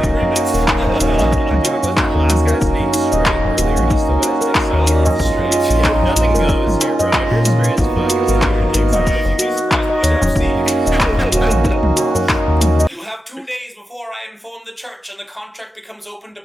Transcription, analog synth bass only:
X:1
M:4/4
L:1/16
Q:"Swing 16ths" 1/4=93
K:Ebm
V:1 name="Analog synth bass" clef=bass
E,,, z2 E,,,2 z E,,, B,,, z D,, z3 E,,2 z | E,,, z2 E,,,2 z E,,, B,,, z D,, z3 E,,2 z | B,,, z2 B,,,2 z B,,, F,,, z A,,, z3 B,,2 z | A,,, z2 A,,,2 z A,,, E,,, z G,,, z4 E,, E,,, |
E,,, z2 E,,,2 z E,,, B,,, z D,, z3 E,,2 z |]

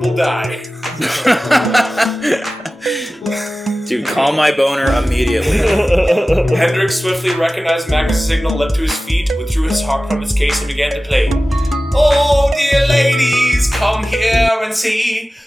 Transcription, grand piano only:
X:1
M:4/4
L:1/8
Q:1/4=149
K:C#m
V:1 name="Grand piano"
[B,,B,EA]6- [B,,B,EA] [B,,B,EA] | [A,EBc]8 | [G,Gcd]8 | [C,CDE]8 |
[B,,B,EA]6- [B,,B,EA] [B,,B,EA] | [A,EBc]8 | [G,Gcd]8 | [C,CDE]8 |
[B,,B,EA]6- [B,,B,EA] [B,,B,EA] |]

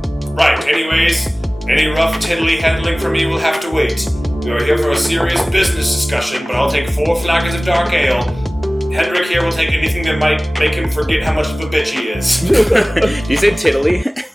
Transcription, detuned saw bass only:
X:1
M:4/4
L:1/8
Q:"Swing 16ths" 1/4=171
K:Dm
V:1 name="Detuned saw bass" clef=bass
D,,3 z2 C,,2 A,,,- | A,,,4- A,,, z2 D,, | D,,3 z2 C,,2 D,,- | D,,4- D,, C,,2 F,,, |
D,,3 z2 C,,2 C,,- | C,,4- C,, C,,3 | D,,3 z2 C,,2 D,,- | D,,4- D,, C,,2 F,,, |
D,,3 z2 C,,2 A,,,- | A,,,4- A,,, z2 D,, |]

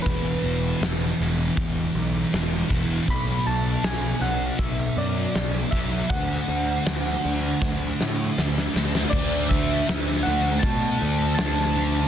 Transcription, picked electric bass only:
X:1
M:4/4
L:1/8
Q:1/4=79
K:Dlyd
V:1 name="Picked electric bass" clef=bass
E,,, E,,, E,,, E,,, E,,, B,,, E,,, E,,, | B,,, B,,, B,,, B,,, B,,, F,, B,,, B,,, | D,, D,, D,, D,, D,, A,, D,, D,, | D,,2 D,, D,, B,, D,, D,,2 |]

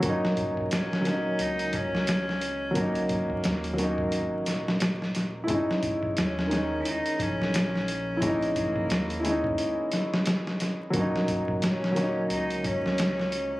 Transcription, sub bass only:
X:1
M:4/4
L:1/8
Q:"Swing 16ths" 1/4=88
K:Ebphr
V:1 name="Sub bass" clef=bass
E,,,4 D,,4- | D,,2 E,,2 A,,, E,,,3 | z2 E,,2 z B,,,3- | B,,,2 E,,2 z4 |
E,,,4 D,,4 |]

